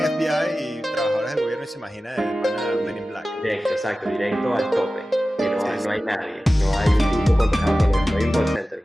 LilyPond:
<<
  \new Staff \with { instrumentName = "Synth pluck" } { \time 4/4 \key ees \major \tempo 4 = 112 ees''8 d''4 c''16 c''8. bes'4 r8 | r8 c''16 bes'4~ bes'16 aes'8. c''8. r8 | r8 c''16 bes'8. c''8 d''4. r8 | r8 bes''16 c'''16 d'''8. ees'''16 d'''8. c'''16 c'''8. r16 | }
  \new Staff \with { instrumentName = "Qanun" } { \time 4/4 \key ees \major r1 | r1 | r1 | ees16 g'16 ees16 g'16 d'''16 fes'''16 r16 fes'''16 r16 g'16 ees16 r16 d'''16 fes'''16 r16 ees''16 | }
  \new Staff \with { instrumentName = "Grand piano" } { \time 4/4 \key ees \major <ees bes c' ees'>2.~ <ees bes c' ees'>8 r8 | <aes ees' f'>2.~ <aes ees' f'>8 <aes ees' f'>8 | <aes c' g'>2 <bes d' aes'>2 | r4 <d' ees' g'>8. r8 <d' ees' g'>8. r8 <ees c' ees' bes'>8 | }
  \new Staff \with { instrumentName = "Analog synth pad" } { \clef bass \time 4/4 \key ees \major << { r1 | r1 | r1 | <ees, ees d''>1 | } \\ { r1 | r1 | r1 | g2.~ g8 bes8 | } >> }
  \new DrumStaff \with { instrumentName = "Drums" } \drummode { \time 4/4 r4 r4 r4 r4 | r4 r4 r4 r4 | r4 r4 r4 r4 | <cymc hh bd sn>16 hh16 hh16 <hh bd>16 <hh sn>16 hh16 <hh bd>16 hh16 <hh sn>16 hh16 <hh bd>16 hh16 <hh sn>16 hh16 hh16 hh16 | }
>>